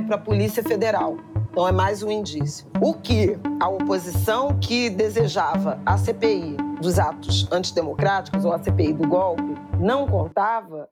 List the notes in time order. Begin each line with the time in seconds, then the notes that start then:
Already playing: A3
0.31 A2
0.66 E4
1.01 E4
1.36 A2
1.70 G2
2.40 D3
2.75 G3
3.10 G2
3.45 D4
3.80 D4
4.15 G2
4.50 G2
5.19 D3
5.54 G3
5.89 G2
6.24 D4
6.59 D4
6.94 G2
7.29 G2
7.99 D3
8.33 G3
8.68 G2
9.03 D4
9.38 D4
9.73 G2
10.08 G2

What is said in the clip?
para a Polícia Federal. Então é mais um indício. O que a oposição que desejava a CPI dos atos antidemocráticos ou a CPI do golpe não contava